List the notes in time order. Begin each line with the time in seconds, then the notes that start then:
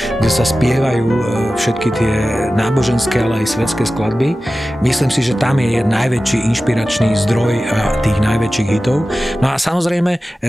0.10 C#5
0.21 D#2 G3
0.26 C5
0.52 D#4
0.64 G#3 A#3 C4 F4 G4
0.69 G4
0.93 A#4
1.07 G2 B4
1.35 G4
1.50 A3 B3 F4 G4
1.78 A4
1.92 D2 B4
2.22 D4
2.33 A3 B3 F4 G4
2.38 F4
2.63 A4
2.77 C2 G4
3.07 F#4
3.19 B3 C4 E4
3.24 E4
3.49 D4
3.61 A1
3.66 C#4
4.04 A3 A#3 C#4 G4
4.46 D2
4.88 C4 D4 F4
5.31 G2 B3
5.73 G3 B3 D#4 F4
6.16 C2
6.57 A#3 C4 D4 D#4
6.86 D5
7.00 G1 D#5
7.28 G4
7.42 A#3 C4 D4 D#4 A#4
7.69 D5
7.85 D2 C5
8.26 C4 D4 F4
8.68 G2 B3
9.09 G#3 B3 F4 G4